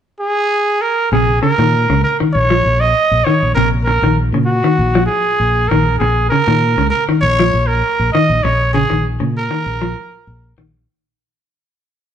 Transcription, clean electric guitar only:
1.13 C3
1.43 C#3
1.59 D#3
1.90 C#3
2.20 D#3
2.50 F3
3.27 D#3
3.57 C3
3.87 muted clean electric guitar stroke
4.04 D#3
4.34 C#3
4.64 D#3
4.95 F3
5.71 D#3
6.01 muted clean electric guitar stroke
6.32 C#3
6.48 D#3
6.78 C#3
7.09 D#3
7.40 F3
8.15 D#3
8.45 muted clean electric guitar stroke
8.74 C#3
8.90 D#3
9.20 C#3
9.51 D#3
9.82 F3
10.58 D#3

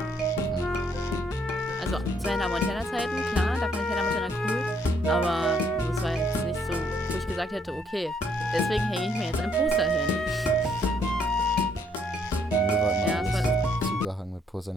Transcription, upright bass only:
Already playing: A#1
0.37 F1
1.30 C2
1.86 A#1
2.79 F2
3.35 D#2
4.29 A#1
4.85 D#2
5.79 A#1
6.35 F1
7.28 F2
8.21 A#1
8.77 A#2
9.33 D#2
10.26 A#1
10.82 A#1
11.75 F2
12.32 D#2
13.26 A#1
13.82 A#1

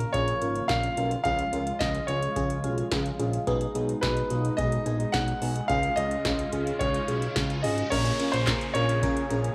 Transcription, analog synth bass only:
0.14 A#1
0.42 G#1
0.70 A#1
0.97 B1
1.25 C#2
1.53 C#2
1.81 C#2
2.08 C#2
2.36 C#2
2.64 B1
2.92 C#2
3.19 A#1
3.47 B1
3.75 B1
4.03 B1
4.31 B1
4.58 B1
4.86 A#1
5.14 B1
5.42 B1
5.70 C#2
5.97 C#2
6.25 C#2
6.53 C#2
6.81 C#2
7.08 B1
7.36 C#2
7.64 G#1
7.92 A#1
8.33 A#1
8.75 A#1
9.31 A#1

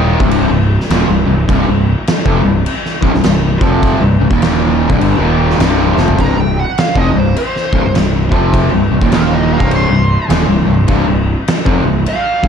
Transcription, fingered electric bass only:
Already playing: D#1
0.20 C1
0.50 C1
0.90 D#1
1.09 C1
1.28 C1
1.49 C1
1.68 C1
2.26 F1
2.45 C1
3.03 C1
3.13 C1
3.24 C1
3.61 F1
4.01 C1
4.20 C1
4.31 D#1
4.90 C1
5.01 G1
5.18 D#1
5.59 C1
5.97 F1
6.19 C1
6.37 C1
6.96 F1
7.15 C1
7.73 C1
7.84 C1
7.95 C1
8.32 F1
8.72 C1
8.91 C1
9.02 D#1
9.61 C1
9.90 C1
10.30 D#1
10.49 C1
10.66 C1
10.89 C1
11.07 C1
11.67 F1
11.85 C1
12.44 C1

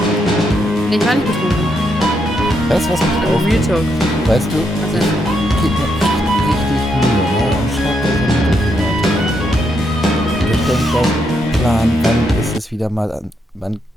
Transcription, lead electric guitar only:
1.26 C#5
2.01 B4
2.14 G#4
2.26 B4
2.50 A#4
5.26 C#5
6.02 B4
6.14 G#4
6.27 B4
6.52 G#4
7.77 G#5
8.79 B5
9.04 G#5
9.16 F#5
9.40 C#5
9.53 D#5

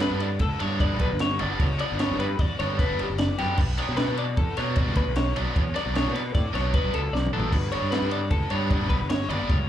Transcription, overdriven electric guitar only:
0.00 D3 G3 B3 D4
0.60 D3 G3 B3 D4
0.81 D3 G3 B3 D4
1.40 D3 G3 B3 D4
1.79 D3 G3 B3 D4
1.99 D3 G3 B3 D4
2.60 D3 G3 B3 D4
2.80 D3 G3 B3 D4
3.39 D3 G3 B3 D4
3.78 B2 F#3 B3 D4
3.99 B2 F#3 B3 D4
4.58 B2 F#3 B3 D4
4.77 B2 F#3 B3 D4
5.36 B2 F#3 B3 D4
5.75 B2 F#3 B3 D4
5.94 B2 F#3 B3 D4
6.54 B2 F#3 B3 D4
6.74 B2 F#3 B3 D4
7.34 B2 F#3 B3 D4
7.73 D3 G3 B3 D4
7.93 D3 G3 B3 D4
8.51 D3 G3 B3 D4
8.72 D3 G3 B3 D4
9.30 D3 G3 B3 D4

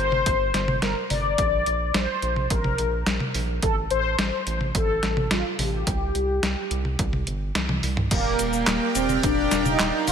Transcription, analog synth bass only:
0.00 G1
0.26 G1
0.54 G1
0.82 G1
1.10 G1
1.38 A#1
1.67 A#1
1.95 A#1
2.23 A#1
2.51 A#1
2.79 A#1
3.07 A#1
3.35 A#1
3.63 A1
3.91 A1
4.19 A1
4.47 A1
4.75 A1
5.03 A1
5.31 A1
5.59 A1
5.87 C2
6.15 C2
6.43 C2
6.71 C2
6.99 C2
7.27 G1
7.55 C2
7.83 C2
8.11 D#1
8.39 D#1
8.67 D#1
8.95 D#1
9.24 D#1
9.51 D#1
9.79 D#1
10.07 D#1

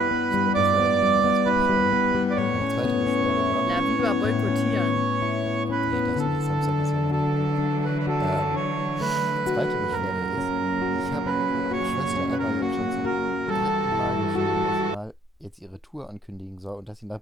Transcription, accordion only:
Already playing: B4
0.55 D5
1.46 B4
2.31 D5
2.36 C#5
5.71 B4
6.19 A4
7.12 A4
7.85 B4
7.99 B4
8.08 A4
8.56 C#5
9.01 B4
9.92 A#4
11.26 B4
11.72 C#5
12.32 B4
12.39 A#4
12.61 F#4
13.05 A#4
13.48 A4
14.37 A4

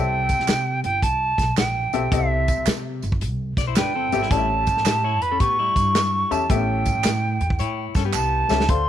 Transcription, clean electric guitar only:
3.58 D5
3.67 E4 C5
3.77 D4 B4
3.95 C4 A4
4.13 B3 G4
4.22 G3 E4
4.86 G4 E5
5.04 E4 C#5
5.22 B4
5.31 C#4 A4
5.41 B3 G4
5.59 G3 E4
7.59 E4 C#5
7.96 C#4 A4
8.05 B3 G4

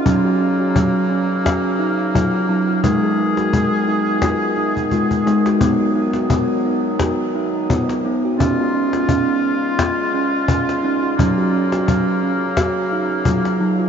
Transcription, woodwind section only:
Already playing: C#3
0.05 F#3 A#3
2.82 D#3 B3 G#4
5.61 D#3 F#3
8.38 C#3 G#3 F4
11.17 F#3 A#3

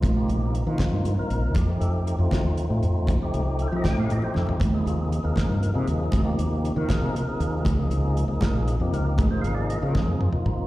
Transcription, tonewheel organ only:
Already playing: C3 F3 A#3 D#4
0.06 F4
0.15 C3 F3 A#3 D#4 G4
0.32 G4
0.66 C3 F3 A#3 D#4 F4
1.17 C3 F3 A#3 D#4 A#4
1.58 G4
1.68 F3 A3 C4 D#4 G4
1.80 A4
2.19 F3 A3 C4 D#4 F4
2.69 F3 A3 C4 D#4 F4
3.20 F3 A3 C4 D#4 G4
3.62 A4
3.68 F3 C5
3.72 A3 C4 D#4 G4 D#5
3.85 G5
3.99 F5
4.12 D#5
4.21 F3 A3 C4 D#4 G4 C5
4.37 A4
4.50 F4
4.63 D#4
4.73 C3 F3 A#3 D#4 G#4
4.77 E4
4.89 F4
5.04 G#4
5.23 C3 F3 A#3 D#4 A#4
5.73 C3 F3 A#3 D#4 G#4
6.23 C3 F3 A#3 D#4 G4
6.76 C3 F3 A#3 D#4 A#4
6.91 G#4
7.18 A#4
7.27 C3 F3 A#3 D#4 G#4
7.67 G#4
7.77 C3 F3 A#3 D#4 G#4
8.28 C3 F3 A#3 D#4 G#4
8.42 A#4
8.80 C3 F3 A#3 D#4 G4
8.93 A#4
9.07 G4
9.18 G#4
9.31 C3 F3 A#3 D#4 G#4 C5
9.41 F5
9.54 D5
9.69 D#5
9.78 C3 F3 A#3 D#4 A#4
9.83 G#4
9.88 F4
9.94 C#4
10.09 D#4
10.21 F4
10.32 C3 F3 A#3 D#4 F4

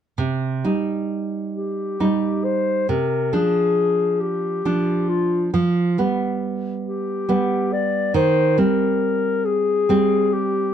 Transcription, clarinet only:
1.56 G4
2.45 C5
2.89 A#4
3.33 G#4
4.21 G4
5.08 F4
6.84 G4
7.73 D5
8.16 C5
8.59 A#4
9.45 G#4
10.33 G4

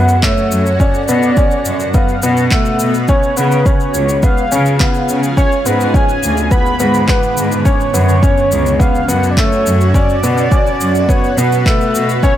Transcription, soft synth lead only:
Already playing: F#5
0.23 C#5
0.80 D5
1.94 F5
2.23 F#5
3.09 C#5
3.37 B4
3.66 C#5
4.23 F5
5.37 C#5
5.66 B4
5.94 G#5
6.51 B5
7.09 B4
7.66 C#5
8.80 F5
9.09 F#5
9.30 D5
9.38 C#5
9.95 D5
11.09 C#5
11.37 B4
12.23 C#5

